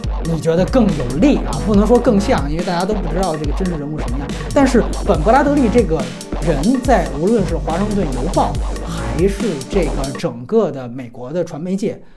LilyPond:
<<
  \new Staff \with { instrumentName = "Supersaw synth" } { \time 4/4 \key g \minor \tempo 4 = 141 << { bes1~ | bes1~ | bes1 | d'1~ |
d'1~ | d'1 | } \\ { <g a>1~ | <g a>1~ | <g a>1~ | <g a>1~ |
<g a>1~ | <g a>1 | } >> }
  \new Staff \with { instrumentName = "Wobble bass" } { \clef bass \time 4/4 \key g \minor g,,8. r2 f,,8. r8 | g,,8. r2 f,,8. r8 | g,,8. r8 g,,8 r4 g,,4 a,,16 | g,,8. r2 f,,8. r8 |
g,,8. r2 f,,8. r8 | g,,8. r2 f,,8. r8 | }
  \new Staff \with { instrumentName = "Wobble bass" } { \clef bass \time 4/4 \key g \minor r4 r16 g,,4. r8. g,,8 | r8. a,,4 r2 r16 | r4. r16 g,,4 r4 r16 | r8. a,,4 r2 r16 |
r4 r16 g,,4. r8. g,,8 | r8. a,,4 r2 r16 | }
  \new DrumStaff \with { instrumentName = "Drums" } \drummode { \time 4/4 bd8 <hh ss>8 r8 <hh bd ss>8 sn16 ss16 hh8 r8 hho8 | bd8 <hh ss>8 r8 <hh bd ss>8 sn8 hh8 r8 hho16 ss16 | bd8 <hh ss>8 r8 <hh bd ss>8 sn16 ss16 hh8 r8 hho8 | <bd cymr>8 <hh ss>8 cymr8 <hh bd ss>8 <cymr sn>8 hh8 cymr8 hho16 ss16 |
<bd cymr>8 <hh ss>8 cymr8 <hh bd ss>8 <cymr sn>16 ss16 hh8 cymr8 hho8 | <bd cymr>8 <hh ss>8 cymr8 <hh bd ss>8 <cymr sn>8 hh8 cymr8 hho16 ss16 | }
>>